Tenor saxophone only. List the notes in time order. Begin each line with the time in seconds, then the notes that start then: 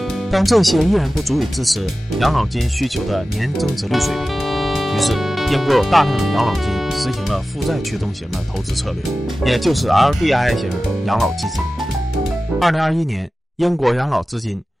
Already playing: B3
3.93 F#4
4.29 G4
5.14 F#4
5.37 F#4
5.73 G4
6.58 F#4
7.16 D4